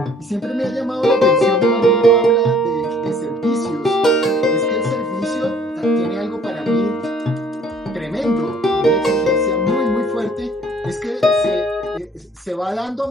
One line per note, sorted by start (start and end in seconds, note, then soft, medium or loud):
0.06 0.60 C3 medium
0.42 1.61 D#4 soft
0.64 1.19 G3 medium
1.03 1.12 G4 medium
1.03 1.20 C5 medium
1.21 1.79 G2 medium
1.21 1.28 G4 medium
1.21 1.41 C5 medium
1.41 1.53 G4 medium
1.41 1.63 C5 medium
1.61 3.42 A#3 soft
1.61 1.81 F4 medium
1.61 1.82 A#4 medium
1.82 2.39 G3 medium
1.82 2.02 F4 medium
1.82 2.03 A#4 medium
2.03 2.24 F4 medium
2.03 2.23 A#4 medium
2.24 3.44 A#4 medium
2.45 3.00 C3 medium
2.83 3.64 D#4 soft
3.06 3.61 G3 medium
3.43 5.82 A#3 soft
3.64 4.20 G2 medium
3.64 4.01 F4 medium
3.85 4.04 G4 medium
4.03 4.62 D#4 soft
4.03 4.23 A#4 medium
4.23 4.80 G3 medium
4.23 4.42 C5 medium
4.43 5.64 C5 medium
4.62 5.22 D#4 soft
4.84 5.40 C3 medium
5.22 6.43 D#4 soft
5.44 6.00 G3 medium
5.83 6.65 A#3 soft
6.05 6.60 G2 medium
6.43 7.03 D#4 soft
6.66 7.21 G3 medium
6.66 8.22 A#3 soft
7.03 7.63 D#4 soft
7.26 7.81 C3 medium
7.63 8.45 D#4 soft
7.86 8.41 G3 medium
8.23 9.65 A#3 soft
8.45 9.02 G2 medium
8.45 8.82 F4 medium
8.64 8.84 G4 medium
8.84 9.68 D#4 soft
8.84 9.05 A#4 medium
9.05 9.61 G3 medium
9.05 9.25 C5 medium
9.26 10.45 C5 medium
9.66 10.21 F3 medium
9.66 10.25 F4 soft
9.66 10.62 G#4 soft
10.25 10.80 F4 medium
10.63 11.21 G#4 soft
10.84 11.40 C3 medium
11.23 11.43 G#4 soft
11.23 11.98 D#5 loud
11.44 11.98 F4 medium
11.44 11.81 G#4 soft
11.83 11.98 G#4 soft